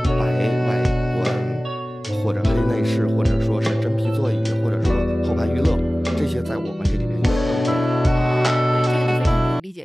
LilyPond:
<<
  \new Staff \with { instrumentName = "Horn section" } { \time 6/8 \key b \minor \tempo 4. = 50 r2. | r2. | r2. | <d' fis' a'>2. | }
  \new Staff \with { instrumentName = "Tenor saxophone" } { \time 6/8 \key b \minor fis'2~ fis'8 r8 | r2. | r2. | r8 e'8 fis'8 a'8 fis'16 fis'16 e'8 | }
  \new Staff \with { instrumentName = "Tine electric piano" } { \time 6/8 \key b \minor <b, b d' a' cis''>2. | <a, a c' g' ais' b'>2. | <e g fis' b' d''>2. | <b, b d' a' c'' cis''>2. | }
  \new Staff \with { instrumentName = "Clean electric guitar" } { \time 6/8 \key b \minor <b d' a' cis''>8 d'8 a'8 d'8 cis''8 a'8 | <a b'>8 c'8 g'8 c'8 a'16 b'16 g'8 | <e fis'>8 g8 d'8 g8 e'16 fis'16 d'8 | b8 d'8 a'8 d'8 a'8 d'8 | }
  \new Staff \with { instrumentName = "Bass clarinet" } { \clef bass \time 6/8 \key b \minor b,2 r8 gis,8 | a,2. | e,2 r8 ais,8 | b,2. | }
  \new DrumStaff \with { instrumentName = "Drums" } \drummode { \time 6/8 <hh bd>4 <hh bd>8 <hh ss>4 hh8 | <hh bd>4 <hh bd>8 <hh ss>4 hh8 | <hh bd>4 <hh bd>8 <hh ss>4 <hh bd>8 | <cymc hh bd>8 hh8 <hh bd>8 <hc hh>8 hh8 <hh bd>8 | }
>>